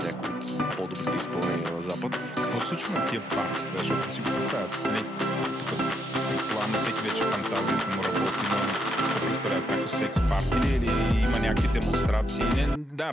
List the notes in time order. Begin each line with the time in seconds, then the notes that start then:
Already playing: B1 D3 F#3 B3 F#4 B4, riser
0.00 open hi-hat
0.12 closed hi-hat
0.24 B1 B3 D4 F#4 B4 D5 D6, kick, clap, closed hi-hat
0.36 closed hi-hat
0.48 open hi-hat
0.60 B1 B3 D4 F#4 B4 D5 D6, closed hi-hat
0.71 kick, clap, closed hi-hat
0.83 closed hi-hat
0.95 open hi-hat
1.07 B1 B3 D4 F#4 B4 D5 D6
1.19 kick, clap, closed hi-hat
1.30 closed hi-hat
1.42 B1 B3 D4 F#4 B4 D5 D6, open hi-hat
1.54 open hi-hat
1.66 kick, clap, closed hi-hat
1.78 closed hi-hat
1.90 open hi-hat
2.01 closed hi-hat
2.13 B1 B3 D4 F#4 B4 F#5 F#6, kick, clap, closed hi-hat
2.25 closed hi-hat
2.37 B1 B3 D4 F#4 B4 D5 D6, open hi-hat
2.60 C2 C3 E3 G3 C4 E4 G4 C5 E5 E6, kick, clap, closed hi-hat
2.72 closed hi-hat
2.84 clap, open hi-hat
2.96 C2 C4 E4 G4 C5 E5 E6, closed hi-hat
3.08 kick, clap, closed hi-hat
3.19 closed hi-hat
3.31 C2 C4 E4 G4 C5 E5 E6, clap, open hi-hat
3.43 closed hi-hat
3.55 C2 C4 E4 G4 C5 E5 E6, kick, clap, closed hi-hat
3.67 closed hi-hat
3.78 clap, open hi-hat
3.90 C2 C4 E4 G4 C5 E5 E6
4.02 kick, clap, closed hi-hat
4.14 closed hi-hat
4.26 C2 C4 E4 G4 C5 E5 E6, clap, open hi-hat
4.38 closed hi-hat
4.49 C2 C4 E4 G4 C5 E6, kick, clap, closed hi-hat
4.61 closed hi-hat
4.73 clap, open hi-hat
4.85 C2 C4 E4 G4 C5 E5 E6, closed hi-hat
4.97 kick, clap, closed hi-hat
5.08 closed hi-hat
5.20 C2 C4 E4 G4 C5 E5 E6, clap, open hi-hat
5.32 closed hi-hat
5.44 C2 C4 E4 E6, kick, clap, closed hi-hat
5.56 closed hi-hat
5.68 clap, open hi-hat
5.79 C2 C4 E4 G4 C5 E5 E6, closed hi-hat
5.91 kick, clap, closed hi-hat
6.03 closed hi-hat
6.15 C2 C4 E4 G4 C5 E5 E6, clap, open hi-hat
6.27 closed hi-hat
6.38 A1 E3 A3 C4 E4 G4 A4 C5 E5 E6, kick, clap, closed hi-hat
6.50 clap, closed hi-hat
6.62 clap, open hi-hat
6.74 A1 C4 E4 G4 C5 E5 E6, clap, closed hi-hat
6.86 A1 E4 E6, kick, clap, closed hi-hat
6.97 clap, closed hi-hat
7.09 clap, open hi-hat
7.21 A1 C4 E4 G4 C5 E5 E6, clap, closed hi-hat
7.33 A1 C4 E4 G4 E5 E6, kick, clap, closed hi-hat
7.45 clap, closed hi-hat
7.56 clap, open hi-hat
7.68 A1 C4 E4 G4 C5 E5 E6, clap, closed hi-hat
7.80 A1 C4 E4 G4 C5 E5 E6, kick, clap, closed hi-hat
7.92 clap, closed hi-hat
8.04 clap, open hi-hat
8.15 A1 C4 E4 G4 C5 E5 E6, clap
8.27 A1 C4 E4 C5 E5 E6, kick, clap, closed hi-hat, noise sweep
8.33 clap
8.39 clap, closed hi-hat
8.45 clap
8.51 A1 C4 E4 G4 C5 E5 E6, clap, open hi-hat
8.57 clap
8.63 clap, closed hi-hat
8.69 clap
8.75 A1 C4 E4 G4 C5 E5 E6, kick, clap, closed hi-hat
8.80 clap
8.86 clap, closed hi-hat
8.92 clap
8.98 A1 C4 E4 G4 C5 E5 E6, clap, open hi-hat
9.04 clap
9.10 clap, open hi-hat
9.16 clap
9.22 C4 E4 G4 C5 E5
9.45 C4 E4 G4 C5 E5
9.69 C4 E4 G4 C5 E5
9.93 C4 E4 G4 C5 E5
10.16 E1 B2 E3 G3 B3 E4 G4 B4 E5 E6, kick, closed hi-hat, crash, sub drop
10.28 closed hi-hat
10.40 open hi-hat
10.52 E1 B3 E4 G4 B4 E5 E6
10.63 kick, snare, closed hi-hat
10.75 closed hi-hat
10.87 E1 B3 E4 G4 B4 E5 E6, open hi-hat
11.11 kick, closed hi-hat
11.23 E1 B3 E4 G4 B4 F#5 F#6, closed hi-hat
11.34 open hi-hat
11.46 closed hi-hat
11.58 E1 B3 E4 G4 B4 E5 E6, kick, snare, closed hi-hat
11.70 closed hi-hat
11.82 open hi-hat
11.93 E1 B3 E4 G4 B4 E5 E6
12.05 F#5, kick, closed hi-hat
12.17 closed hi-hat
12.29 open hi-hat
12.41 E1 B3 E4 G4 B4 E5 E6, closed hi-hat
12.52 kick, snare, closed hi-hat
12.64 closed hi-hat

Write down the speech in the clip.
някои от по-добрите изпълнения на Запад. Какво се случва на тия партита? Защото да си го представят. Нали, тук предполагам на всеки вече фантазията му работи, но какво представлява това? Някакво секс парти ли или има някакви демонстрации? Не, да,